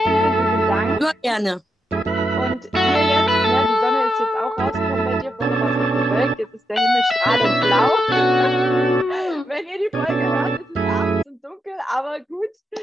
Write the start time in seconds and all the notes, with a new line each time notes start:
Already playing: A4
0.05 F#2 A3 E4 A4
1.91 F#2 A3 E4 G#4
2.05 F#2 A3 E4 B4
2.73 F#2 A3 E4 F#4 A4
2.95 A4
3.28 B4
3.44 A4
4.58 F#2 A3 E4 G#4
4.74 F#2 A3 E4 A4
5.40 B2 C#4 D4 A4
6.78 F#5
7.11 E5
7.25 B2 C#4 D4 A4
7.30 B4
7.41 B2 C#4 D4 E4
7.45 E5
7.63 B4
7.79 A4
8.08 B2 C#4 D4 F#4 A4
9.93 B2 C#4 D4 G#4
10.08 B2 C#4 D4 A4
10.75 F#2 A3 E4 G#4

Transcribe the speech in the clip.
Vielen lieben Dank. Nur gerne. Und dir jetzt, ne, die Sonne ist jetzt auch rausgekommen bei dir. Vorher war es noch bewölkt, jetzt ist der Himmel strahlend blau. Wenn ihr die Folge hört, ist es abends und dunkel, aber gut,